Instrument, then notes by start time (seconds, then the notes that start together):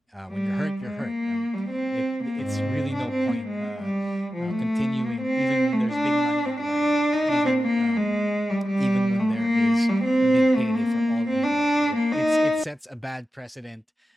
cello
0.29 G3
0.83 G#3
0.99 A#3
1.54 G3
1.70 C4
2.23 A#3
2.38 G#2 C4
2.93 D4
3.10 C4
3.28 A#3
3.48 G#3
3.83 G3
4.34 F3
4.50 A3
5.06 A#3
5.22 C4
5.73 A3
5.92 D4
6.46 C4
6.60 D4
7.13 D#4
7.29 D4
7.46 C4
7.61 A#3
7.97 G#3
8.50 G3
8.67 G3
9.20 A3
9.37 A#3
9.89 G3
10.05 C4
10.56 A3
10.75 A#3
11.28 C4
11.43 D4
11.95 A#3
12.12 D#4